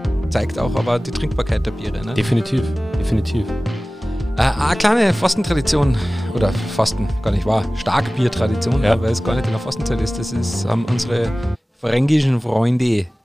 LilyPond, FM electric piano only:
\new Staff \with { instrumentName = "FM electric piano" } { \time 4/4 \key g \minor \tempo 4 = 83 <f a ees' g'>8. <f a ees' g'>2~ <f a ees' g'>8. <f a ees' g'>8 | <f a ees' g'>8. <f a ees' g'>2~ <f a ees' g'>8. <f a ees' g'>8 | <f bes c' a'>8. <f bes c' a'>2~ <f bes c' a'>8. <f bes c' a'>8 | <f bes c' a'>8. <f bes c' a'>2~ <f bes c' a'>8. <f bes c' a''>8 | }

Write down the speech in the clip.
zeigt auch aber die Trinkbarkeit der Biere. Ne? Definitiv. Definitiv. Äh, eine kleine Fastentradition, oder Fasten, gar nicht wahr, Starkbiertradition, Ja. weil es gar nicht in der Fastenzeit ist, das ist, haben unsere fränkischen Freunde